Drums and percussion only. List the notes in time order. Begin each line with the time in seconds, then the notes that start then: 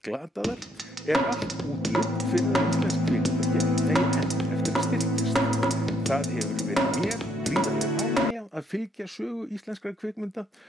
0.44 kick, closed hi-hat
0.62 closed hi-hat
0.80 closed hi-hat
0.97 closed hi-hat
1.15 snare, closed hi-hat
1.32 closed hi-hat
1.42 kick
1.50 closed hi-hat
1.60 kick
1.85 kick, closed hi-hat
1.95 snare
2.02 closed hi-hat
2.20 closed hi-hat
2.38 closed hi-hat
2.55 snare, closed hi-hat
2.73 closed hi-hat
2.82 kick
2.90 closed hi-hat
3.08 kick
3.25 kick, closed hi-hat
3.43 closed hi-hat
3.60 closed hi-hat
3.78 closed hi-hat
3.95 snare, closed hi-hat
4.13 closed hi-hat
4.23 kick
4.30 closed hi-hat
4.40 kick
4.65 kick, closed hi-hat
4.75 snare
4.83 closed hi-hat
5.01 closed hi-hat
5.18 closed hi-hat
5.36 snare, closed hi-hat
5.53 closed hi-hat
5.63 kick, snare
5.71 closed hi-hat
5.88 kick
6.06 kick, closed hi-hat
6.24 closed hi-hat
6.41 closed hi-hat
6.59 closed hi-hat
6.76 snare, closed hi-hat
6.94 closed hi-hat
7.03 kick
7.11 closed hi-hat
7.21 kick
7.46 kick, closed hi-hat
7.56 snare
7.64 closed hi-hat
7.81 closed hi-hat
7.99 closed hi-hat
8.17 snare, closed hi-hat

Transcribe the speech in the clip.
glataðar er allt útlitt fyrir að Íslensk kvikmyndagerð eigi enn eftir að styrkjast. Það hefur verið mér gríðarlega ánægja að fylgja sögu íslenskra kvikmynda